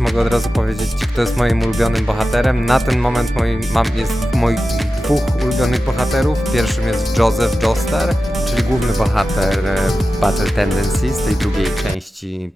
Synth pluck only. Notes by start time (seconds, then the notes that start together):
0.08 G3
0.20 F#4
0.32 G3
0.44 G4
0.55 F#3
0.79 A3
1.02 D4
1.15 A4
1.26 D4
1.50 F#3
1.86 F#3
1.97 A3
2.09 A4
2.21 A3
2.33 D5
2.44 F#3
2.68 A3
2.91 D4
3.04 A4
3.15 D4
3.39 F#3
3.75 F#3
3.86 A3
3.98 A4
4.10 A3
4.22 D5
4.33 E3
4.57 G3
4.80 A3
4.93 E4
5.04 A3
5.28 E3
5.64 E3
5.75 G3
5.87 E4
5.99 G3
6.11 G4
6.22 E3
6.46 G3
6.69 A3
6.82 E4
6.93 A3
7.17 E3
7.53 E3
7.64 G3
7.76 E4
7.87 G3
8.00 G4
8.11 E3
8.35 G3
8.58 B3
8.71 E4
8.82 B3
9.06 E3
9.42 E3
9.53 G3
9.65 E4
9.77 G3
9.89 G4
10.00 E3
10.24 G3
10.47 B3
10.60 E4
10.71 B3
10.95 E3
11.31 E3
11.42 G3
11.54 E4
11.65 G3
11.78 G4
11.89 F#3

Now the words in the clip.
mogę od razu powiedzieć Ci, kto jest moim ulubionym bohaterem. Na ten moment mam, jest moich dwóch ulubionych bohaterów. Pierwszym jest Joseph Joestar, czyli główny bohater e, Battle Tendencies, tej drugiej części